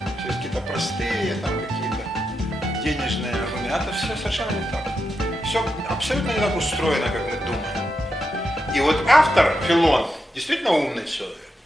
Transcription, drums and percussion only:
0.06 kick medium
0.06 cross-stick medium
0.06 closed hi-hat medium
0.06 low agogo medium
0.06 shekere medium
0.19 high conga medium
0.29 cross-stick medium
0.29 closed hi-hat soft
0.29 low conga medium
0.29 low agogo medium
0.29 shekere medium
0.42 closed hi-hat medium
0.52 kick medium
0.52 closed hi-hat medium
0.52 shekere medium
0.75 cross-stick medium
0.75 closed hi-hat soft
0.75 high conga medium
0.75 low agogo medium
0.75 shekere medium
0.87 closed hi-hat medium
0.87 shekere soft
0.98 kick medium
0.98 closed hi-hat medium
0.98 shekere medium
1.10 cross-stick medium
1.10 low agogo medium
1.22 closed hi-hat soft
1.22 low conga medium
1.22 shekere medium
1.34 closed hi-hat medium
1.34 high conga medium
1.34 shekere soft
1.46 kick medium
1.46 cross-stick medium
1.46 closed hi-hat soft
1.46 low agogo medium
1.46 shekere medium
1.69 closed hi-hat soft
1.69 shekere medium
1.82 closed hi-hat medium
1.82 shekere soft
1.92 kick medium
1.92 cross-stick medium
1.92 closed hi-hat medium
1.92 low agogo medium
1.92 shekere medium
2.06 high conga medium
2.15 cross-stick medium
2.15 closed hi-hat medium
2.15 low conga medium
2.15 low agogo medium
2.15 shekere medium
2.28 closed hi-hat soft
2.39 kick medium
2.39 closed hi-hat soft
2.39 shekere medium
2.62 cross-stick medium
2.62 closed hi-hat soft
2.62 high conga medium
2.62 low agogo medium
2.62 shekere medium
2.75 closed hi-hat soft
2.75 shekere soft
2.86 kick medium
2.86 closed hi-hat soft
2.86 shekere medium
2.99 cross-stick medium
2.99 low agogo medium
3.09 closed hi-hat soft
3.09 low conga medium
3.09 shekere medium
3.22 closed hi-hat medium
3.22 high conga medium
3.22 shekere soft
3.33 kick medium
3.33 cross-stick medium
3.33 closed hi-hat soft
3.33 low agogo medium
3.33 shekere medium
3.56 closed hi-hat soft
3.56 shekere medium
3.69 closed hi-hat medium
3.69 shekere soft
3.79 kick medium
3.79 cross-stick medium
3.79 closed hi-hat soft
3.79 low agogo medium
3.79 shekere medium
3.92 high conga medium
4.02 cross-stick medium
4.02 closed hi-hat medium
4.02 low conga medium
4.02 low agogo medium
4.02 shekere medium
4.16 closed hi-hat soft
4.26 kick medium
4.26 closed hi-hat soft
4.26 shekere medium
4.49 cross-stick medium
4.49 closed hi-hat soft
4.49 high conga medium
4.49 low agogo medium
4.49 shekere medium
4.62 closed hi-hat medium
4.62 shekere soft
4.73 kick medium
4.73 closed hi-hat medium
4.73 shekere medium
4.84 cross-stick medium
4.84 low agogo medium
4.96 closed hi-hat soft
4.96 low conga medium
4.96 shekere loud
5.09 closed hi-hat medium
5.09 high conga medium
5.09 shekere soft
5.19 kick medium
5.19 cross-stick medium
5.19 closed hi-hat medium
5.19 low agogo medium
5.19 shekere medium
5.44 closed hi-hat soft
5.44 shekere loud
5.56 closed hi-hat medium
5.56 shekere soft
5.66 kick medium
5.66 cross-stick medium
5.66 closed hi-hat medium
5.66 low agogo medium
5.66 shekere medium
5.79 high conga medium
5.89 cross-stick medium
5.89 closed hi-hat medium
5.89 high conga medium
5.89 low conga medium
5.89 low agogo medium
5.89 shekere medium
6.03 closed hi-hat soft
6.03 shekere soft
6.14 kick medium
6.14 closed hi-hat soft
6.14 shekere medium
6.36 cross-stick medium
6.36 closed hi-hat soft
6.36 high conga medium
6.36 low agogo medium
6.36 shekere medium
6.49 kick medium
6.49 closed hi-hat medium
6.49 shekere soft
6.60 kick medium
6.60 closed hi-hat medium
6.60 shekere medium
6.72 cross-stick medium
6.72 low agogo medium
6.83 closed hi-hat soft
6.83 low conga medium
6.83 shekere medium
6.95 closed hi-hat soft
6.95 high conga medium
6.95 shekere soft
7.06 kick medium
7.06 cross-stick medium
7.06 low agogo medium
7.06 shekere medium
7.20 shekere soft
7.30 closed hi-hat soft
7.30 shekere medium
7.51 kick medium
7.51 cross-stick medium
7.51 low agogo medium
7.51 shekere medium
7.75 cross-stick medium
7.75 closed hi-hat soft
7.75 low agogo medium
7.75 shekere medium
7.88 high conga medium
7.99 kick medium
7.99 shekere medium
8.21 cross-stick medium
8.21 closed hi-hat soft
8.21 low conga medium
8.21 low agogo medium
8.21 shekere medium
8.33 high conga medium
8.33 shekere soft
8.45 kick medium
8.45 shekere medium
8.57 cross-stick medium
8.57 low agogo medium
8.57 shekere soft
8.67 closed hi-hat soft
8.67 high conga medium
8.67 low conga medium
8.67 shekere medium
8.81 kick medium
8.81 shekere soft
8.91 kick medium
8.91 cross-stick medium
8.91 low agogo medium
8.91 shekere medium
9.04 shekere soft
9.14 closed hi-hat soft
9.14 shekere medium
9.38 kick medium
9.38 cross-stick medium
9.38 low agogo medium
9.38 shekere medium
9.60 cross-stick medium
9.60 closed hi-hat soft
9.60 low conga medium
9.60 low agogo medium
9.72 high conga medium
9.85 kick medium
9.85 shekere medium

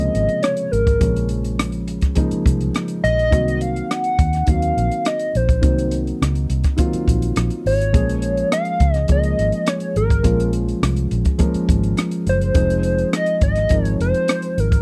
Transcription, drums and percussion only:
0.00 closed hi-hat medium
0.15 closed hi-hat medium
0.29 closed hi-hat soft
0.43 cross-stick medium
0.43 closed hi-hat medium
0.57 closed hi-hat soft
0.73 closed hi-hat medium
0.87 kick medium
0.87 closed hi-hat soft
1.01 kick loud
1.01 closed hi-hat medium
1.16 closed hi-hat soft
1.29 closed hi-hat medium
1.44 closed hi-hat soft
1.59 cross-stick loud
1.59 closed hi-hat medium
1.72 closed hi-hat soft
1.88 closed hi-hat medium
2.01 kick medium
2.01 cross-stick soft
2.01 closed hi-hat soft
2.15 kick medium
2.15 closed hi-hat medium
2.31 closed hi-hat medium
2.46 kick medium
2.46 closed hi-hat medium
2.61 closed hi-hat soft
2.74 cross-stick medium
2.74 closed hi-hat medium
2.88 closed hi-hat soft
3.05 closed hi-hat medium
3.19 closed hi-hat soft
3.32 kick loud
3.32 closed hi-hat medium
3.48 closed hi-hat medium
3.61 closed hi-hat medium
3.76 closed hi-hat soft
3.91 cross-stick medium
3.91 closed hi-hat medium
4.04 closed hi-hat soft
4.19 kick medium
4.19 closed hi-hat medium
4.33 cross-stick soft
4.33 closed hi-hat soft
4.47 kick medium
4.47 closed hi-hat medium
4.62 closed hi-hat soft
4.78 closed hi-hat medium
4.91 closed hi-hat soft
5.05 cross-stick medium
5.05 closed hi-hat medium
5.19 closed hi-hat soft
5.35 closed hi-hat medium
5.49 kick medium
5.49 closed hi-hat soft
5.63 kick loud
5.63 closed hi-hat medium
5.78 closed hi-hat medium
5.91 closed hi-hat medium
6.07 closed hi-hat soft
6.22 cross-stick medium
6.22 closed hi-hat medium
6.35 closed hi-hat soft
6.50 closed hi-hat medium
6.64 kick medium
6.64 cross-stick soft
6.64 closed hi-hat soft
6.78 kick medium
6.78 closed hi-hat medium
6.93 closed hi-hat medium
7.08 kick medium
7.08 closed hi-hat medium
7.22 closed hi-hat soft
7.36 cross-stick medium
7.36 closed hi-hat medium
7.50 closed hi-hat soft
7.66 open hi-hat medium
7.81 closed hi-hat soft
7.94 kick loud
7.94 closed hi-hat medium
8.09 closed hi-hat medium
8.22 closed hi-hat medium
8.37 closed hi-hat soft
8.52 cross-stick loud
8.52 closed hi-hat medium
8.65 closed hi-hat soft
8.80 kick medium
8.80 closed hi-hat medium
8.94 cross-stick soft
8.94 closed hi-hat soft
9.08 kick medium
9.08 closed hi-hat medium
9.23 closed hi-hat medium
9.39 closed hi-hat medium
9.52 closed hi-hat soft
9.66 cross-stick loud
9.66 closed hi-hat medium
9.80 closed hi-hat soft
9.96 closed hi-hat medium
10.10 kick medium
10.10 closed hi-hat soft
10.24 kick medium
10.24 closed hi-hat medium
10.40 closed hi-hat medium
10.53 closed hi-hat medium
10.68 closed hi-hat soft
10.83 cross-stick loud
10.83 closed hi-hat medium
10.96 closed hi-hat soft
11.11 closed hi-hat medium
11.25 kick medium
11.25 closed hi-hat soft
11.39 kick medium
11.39 closed hi-hat medium
11.54 closed hi-hat soft
11.69 kick medium
11.69 closed hi-hat medium
11.83 closed hi-hat soft
11.97 cross-stick medium
11.97 closed hi-hat medium
12.11 closed hi-hat soft
12.27 closed hi-hat medium
12.41 closed hi-hat soft
12.55 kick loud
12.55 closed hi-hat medium
12.70 closed hi-hat medium
12.83 closed hi-hat medium
12.98 closed hi-hat soft
13.13 cross-stick loud
13.13 closed hi-hat medium
13.26 closed hi-hat soft
13.41 kick medium
13.41 closed hi-hat medium
13.55 cross-stick soft
13.55 closed hi-hat soft
13.69 kick medium
13.69 closed hi-hat medium
13.85 closed hi-hat medium
14.01 closed hi-hat medium
14.14 closed hi-hat soft
14.28 cross-stick medium
14.28 closed hi-hat medium
14.42 closed hi-hat soft
14.58 closed hi-hat medium
14.72 kick medium
14.72 closed hi-hat soft

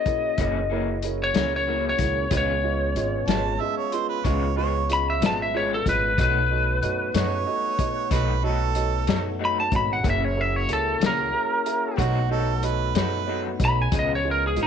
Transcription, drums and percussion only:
0.06 kick medium
0.06 closed hi-hat medium
0.38 kick medium
0.38 closed hi-hat medium
1.02 closed hi-hat medium
1.34 snare loud
1.34 closed hi-hat medium
1.99 kick medium
1.99 snare soft
1.99 closed hi-hat medium
2.31 kick medium
2.31 closed hi-hat medium
2.96 closed hi-hat medium
3.28 snare loud
3.28 closed hi-hat medium
3.92 closed hi-hat medium
4.25 kick medium
4.25 closed hi-hat medium
4.90 closed hi-hat medium
5.22 snare loud
5.22 closed hi-hat medium
5.86 kick medium
5.86 snare soft
5.86 closed hi-hat medium
6.18 kick medium
6.18 closed hi-hat medium
6.83 closed hi-hat medium
7.15 snare loud
7.15 closed hi-hat medium
7.79 kick medium
7.79 closed hi-hat medium
8.11 kick medium
8.11 closed hi-hat medium
8.75 closed hi-hat medium
9.07 snare loud
9.07 closed hi-hat medium
9.72 kick medium
9.72 closed hi-hat medium
10.04 kick loud
10.04 closed hi-hat medium
10.69 closed hi-hat medium
11.01 snare loud
11.01 closed hi-hat medium
11.66 closed hi-hat medium
11.98 kick medium
11.98 closed hi-hat medium
12.63 closed hi-hat medium
12.95 snare loud
12.95 closed hi-hat medium
13.60 kick medium
13.60 snare soft
13.60 closed hi-hat medium
13.92 kick loud
13.92 closed hi-hat medium
14.56 closed hi-hat medium

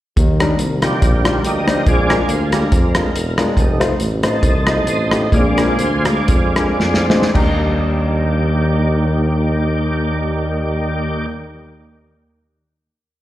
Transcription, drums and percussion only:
0.17 kick medium
0.17 closed hi-hat medium
0.40 cross-stick medium
0.40 closed hi-hat medium
0.59 closed hi-hat medium
0.82 cross-stick medium
0.82 closed hi-hat medium
1.02 kick loud
1.02 closed hi-hat medium
1.25 cross-stick loud
1.25 closed hi-hat medium
1.45 closed hi-hat medium
1.68 cross-stick medium
1.68 closed hi-hat medium
1.86 kick loud
1.86 closed hi-hat medium
2.10 cross-stick medium
2.10 closed hi-hat medium
2.29 closed hi-hat medium
2.52 cross-stick medium
2.52 closed hi-hat medium
2.72 kick medium
2.72 closed hi-hat medium
2.95 cross-stick loud
2.95 closed hi-hat medium
3.16 closed hi-hat medium
3.38 cross-stick loud
3.38 closed hi-hat medium
3.57 kick medium
3.57 closed hi-hat medium
3.81 cross-stick medium
3.81 closed hi-hat medium
4.00 closed hi-hat medium
4.23 cross-stick medium
4.23 closed hi-hat medium
4.43 kick loud
4.43 closed hi-hat medium
4.67 cross-stick loud
4.67 closed hi-hat medium
4.87 closed hi-hat medium
5.11 cross-stick loud
5.11 closed hi-hat medium
5.32 kick loud
5.32 closed hi-hat medium
5.58 cross-stick medium
5.58 closed hi-hat medium
5.79 closed hi-hat medium
6.05 cross-stick medium
6.05 closed hi-hat medium
6.28 kick loud
6.28 closed hi-hat medium
6.56 cross-stick medium
6.56 closed hi-hat medium
6.80 snare soft
6.94 snare medium
7.10 snare medium
7.22 snare medium
7.35 kick medium
7.35 crash medium

